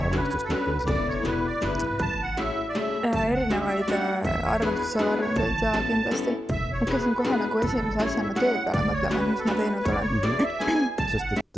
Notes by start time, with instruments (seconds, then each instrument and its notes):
Already playing: upright bass F#1
0.00 accordion C#5
0.12 steel-string acoustic guitar C#4 D4 F#4 A4, accordion B4, snare, closed hi-hat
0.44 accordion A4
0.50 steel-string acoustic guitar C#4 D4 F#4 A4, accordion B4, snare, closed hi-hat
0.79 accordion B4
0.86 upright bass E1, steel-string acoustic guitar B3 D4 E4 A4, accordion D5, kick, closed hi-hat
1.08 accordion C#5
1.23 upright bass E1, steel-string acoustic guitar B3 D4 E4 G#4, accordion B4, snare, closed hi-hat
1.46 accordion D5
1.61 upright bass F#1, steel-string acoustic guitar B3 D4 E4 G#4, accordion B4, snare, closed hi-hat
1.82 upright bass G#1
1.99 upright bass A1, accordion A5, kick, closed hi-hat
2.22 accordion F#5
2.37 steel-string acoustic guitar A3 C#4 E4 G#4, accordion E5, snare, closed hi-hat
2.69 accordion D5
2.75 steel-string acoustic guitar A3 C#4 E4 G#4, accordion E5, snare, closed hi-hat
3.13 upright bass D2, accordion A5, kick, closed hi-hat
3.35 accordion F#5
3.49 steel-string acoustic guitar A3 C#4 D4 F#4, accordion E5, snare, closed hi-hat
3.59 accordion E5
3.68 accordion E5
3.81 accordion D5
3.87 steel-string acoustic guitar A3 C#4 D4 F#4, accordion F#5, snare, closed hi-hat
4.24 upright bass E2, accordion E5, kick, closed hi-hat
4.46 accordion C#5
4.61 steel-string acoustic guitar B3 D4 E4 G#4, accordion B4, snare, closed hi-hat
4.94 accordion A4
4.99 steel-string acoustic guitar B3 D4 E4 G#4, accordion B4, snare, closed hi-hat
5.21 accordion C#5
5.36 upright bass A1, accordion A5, kick, closed hi-hat
5.74 steel-string acoustic guitar B3 C#4 E4 A4, snare, closed hi-hat
6.11 steel-string acoustic guitar B3 C#4 E4 A4, snare, closed hi-hat
6.49 upright bass E1, accordion E5, kick, closed hi-hat
6.72 accordion C#5
6.87 steel-string acoustic guitar B3 D4 E4 G#4, accordion B4, snare, closed hi-hat
7.18 accordion A4
7.25 steel-string acoustic guitar B3 D4 E4 G#4, accordion B4, snare, closed hi-hat
7.55 accordion B4
7.62 upright bass A1, accordion A4, kick, closed hi-hat
7.99 steel-string acoustic guitar A3 C#4 E4 G#4, accordion C#5, snare, closed hi-hat
8.21 accordion E5
8.35 steel-string acoustic guitar A3 C#4 E4 G#4, accordion F#5, snare, closed hi-hat
8.73 upright bass D2, accordion D5, kick, closed hi-hat
8.93 accordion C#5
9.09 steel-string acoustic guitar A3 C#4 D4 F#4, accordion B4, snare, closed hi-hat
9.39 accordion A4
9.46 steel-string acoustic guitar A3 C#4 D4 F#4, accordion B4, snare, closed hi-hat
9.75 accordion B4
9.84 upright bass E2, accordion C#5, kick, closed hi-hat
9.91 accordion D5
10.01 accordion C#5
10.22 steel-string acoustic guitar B3 D4 E4 G#4, accordion D5, snare, closed hi-hat
10.44 accordion E5
10.59 steel-string acoustic guitar B3 D4 E4 G#4, accordion G#5, snare, closed hi-hat
10.98 upright bass A1, accordion A5, kick, closed hi-hat
11.20 accordion F#5
11.36 steel-string acoustic guitar A3 C#4 E4 G#4, accordion E5, snare, closed hi-hat